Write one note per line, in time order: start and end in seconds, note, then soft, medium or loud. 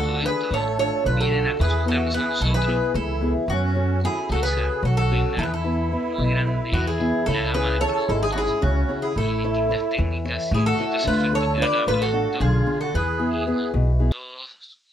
0.00 0.27 D2 loud
0.00 0.22 D3 medium
0.00 0.22 D4 soft
0.00 0.23 F4 soft
0.00 0.22 F#4 medium
0.00 0.23 A4 soft
0.00 0.25 A4 medium
0.23 0.67 D4 soft
0.23 0.68 F4 soft
0.23 0.50 G#4 medium
0.23 0.67 A4 soft
0.23 0.50 B4 loud
0.51 0.89 A1 medium
0.51 1.03 A3 medium
0.51 0.78 A4 medium
0.51 0.78 C#5 medium
0.78 1.21 D4 soft
0.78 1.22 F4 soft
0.78 1.22 A4 soft
0.78 1.04 A4 medium
0.78 1.04 C#5 loud
1.04 1.43 B1 medium
1.04 1.57 D3 medium
1.04 1.20 B4 medium
1.08 1.19 F4 medium
1.21 1.58 F#4 medium
1.21 1.57 A4 medium
1.31 1.53 D4 soft
1.31 1.53 F4 soft
1.31 1.53 A4 soft
1.59 2.16 E2 loud
1.59 2.12 E3 medium
1.59 1.85 G#4 medium
1.59 1.85 B4 medium
1.85 2.12 B3 soft
1.85 2.12 E4 soft
1.85 2.12 F#4 medium
1.85 2.12 G#4 medium
1.85 2.12 A4 medium
2.13 2.56 B3 soft
2.13 2.57 E4 soft
2.13 2.57 G#4 soft
2.13 2.40 G#4 medium
2.13 2.39 B4 loud
2.40 2.78 B1 medium
2.40 2.93 B2 medium
2.40 2.54 E4 medium
2.40 2.54 A4 medium
2.54 2.93 G#4 medium
2.54 2.92 B4 loud
2.67 3.11 B3 soft
2.67 3.11 E4 soft
2.67 3.11 G#4 soft
2.94 3.32 C#2 loud
2.94 3.47 E3 medium
2.94 3.34 E4 medium
2.94 3.33 A4 medium
3.21 3.43 B3 soft
3.21 3.44 E4 soft
3.21 3.44 G#4 soft
3.48 4.05 F#2 loud
3.48 4.02 F#3 medium
3.48 4.00 C#4 medium
3.48 4.05 F#4 medium
3.75 4.02 C#4 soft
3.75 4.03 F#4 soft
3.75 4.03 A4 medium
4.03 4.46 C#4 soft
4.03 4.29 E4 medium
4.03 4.47 F#4 soft
4.03 4.29 G#4 loud
4.03 4.47 A4 soft
4.29 4.68 C#2 medium
4.29 4.82 C#3 medium
4.29 4.44 F#4 medium
4.29 4.42 A4 medium
4.43 4.82 G#4 medium
4.43 4.85 B4 loud
4.57 5.00 C#4 soft
4.57 5.00 F#4 soft
4.57 5.00 A4 soft
4.82 5.21 B1 loud
4.82 5.35 F#3 medium
4.82 4.97 F#4 medium
4.82 4.96 A4 medium
4.97 5.36 F#4 medium
4.97 5.35 A4 medium
5.11 5.33 C#4 soft
5.11 5.33 F#4 soft
5.11 5.33 A4 medium
5.37 5.94 E2 loud
5.37 5.91 E3 medium
5.37 5.46 E4 medium
5.37 5.43 A4 medium
5.43 5.52 G#4 medium
5.43 5.51 B4 medium
5.54 6.87 E4 medium
5.54 6.97 A4 medium
5.64 5.91 B3 soft
5.64 5.91 E4 soft
5.64 5.92 B4 soft
5.92 6.35 B3 soft
5.92 6.35 E4 soft
5.92 6.36 B4 soft
6.18 6.56 B1 medium
6.18 6.71 B2 medium
6.46 6.89 B3 soft
6.46 6.90 E4 soft
6.46 6.90 B4 soft
6.72 7.10 E2 loud
6.72 7.26 E3 medium
6.72 6.86 B3 medium
6.72 6.87 F#4 medium
6.87 7.25 E4 medium
6.87 7.25 G#4 medium
6.99 7.21 B3 soft
6.99 7.22 E4 soft
6.99 7.22 G#4 medium
7.26 7.84 C#2 medium
7.26 7.80 C#3 medium
7.26 7.52 E4 medium
7.26 7.52 A4 loud
7.54 7.79 C#4 soft
7.54 7.80 E4 soft
7.54 7.79 G#4 medium
7.54 7.80 G#4 medium
7.54 7.80 B4 loud
7.80 8.24 C#4 soft
7.80 8.24 E4 soft
7.80 8.24 G#4 soft
7.80 8.05 A4 medium
7.80 8.06 C#5 loud
8.06 8.46 G#1 loud
8.06 8.61 G#3 medium
8.06 8.18 E4 medium
8.06 8.21 A4 medium
8.19 8.27 E4 medium
8.19 8.29 G#4 loud
8.31 8.36 D4 medium
8.31 8.59 E4 medium
8.31 8.38 F#4 medium
8.35 8.78 C#4 soft
8.35 8.78 E4 soft
8.35 8.79 G#4 soft
8.35 8.61 G#4 loud
8.61 8.82 C#2 loud
8.61 9.14 C#3 medium
8.61 8.99 C#4 medium
8.61 9.04 F#4 medium
8.89 9.10 C#4 soft
8.89 9.11 E4 soft
8.89 9.11 G#4 medium
9.02 9.13 E4 medium
9.02 9.15 G#4 medium
9.14 9.73 A1 medium
9.14 9.68 A3 medium
9.14 9.92 E4 medium
9.14 9.94 A4 medium
9.44 9.68 E4 medium
9.44 9.69 A4 soft
9.44 9.69 C#5 soft
9.69 10.13 E4 medium
9.69 10.13 A4 soft
9.69 10.14 C#5 medium
9.98 10.36 E2 loud
9.98 10.50 E3 medium
10.25 10.68 E4 soft
10.25 10.68 A4 soft
10.25 10.68 C#5 medium
10.51 10.70 A1 loud
10.51 11.03 A3 medium
10.51 10.65 E4 medium
10.51 10.65 G#4 medium
10.66 11.03 F#4 medium
10.66 11.03 A4 medium
10.79 11.00 E4 medium
10.79 11.01 A4 soft
10.79 11.00 C#5 medium
11.04 11.62 D2 loud
11.04 11.57 D3 medium
11.04 11.34 B4 loud
11.08 11.32 F4 medium
11.32 11.56 D4 soft
11.32 11.56 F4 soft
11.32 11.57 A4 medium
11.32 11.58 A4 medium
11.32 11.59 C#5 loud
11.57 12.01 D4 soft
11.57 12.01 F4 soft
11.57 12.02 A4 medium
11.57 11.85 B4 medium
11.62 11.88 D5 loud
11.86 12.24 A1 medium
11.86 12.38 A3 medium
11.86 12.00 F4 medium
11.86 12.00 B4 loud
12.02 12.38 F#4 medium
12.02 12.38 A4 medium
12.13 12.56 D4 soft
12.13 12.56 F4 soft
12.13 12.56 A4 medium
12.40 12.59 B1 loud
12.40 12.92 D3 medium
12.40 12.78 F4 medium
12.40 12.78 G#4 medium
12.66 12.88 D4 soft
12.66 12.88 F4 soft
12.66 12.89 A4 medium
12.81 12.93 F#4 medium
12.81 12.93 A4 medium
12.94 13.51 E2 medium
12.94 13.46 E3 medium
12.94 13.72 G#4 medium
12.94 13.71 B4 medium
13.19 13.46 B3 soft
13.19 13.46 E4 soft
13.19 13.47 G#4 medium
13.47 13.90 B3 soft
13.47 13.91 E4 soft
13.47 13.91 G#4 medium
13.74 14.12 B1 loud
13.74 14.12 B2 medium
13.99 14.12 B3 soft
13.99 14.12 E4 soft
13.99 14.12 G#4 soft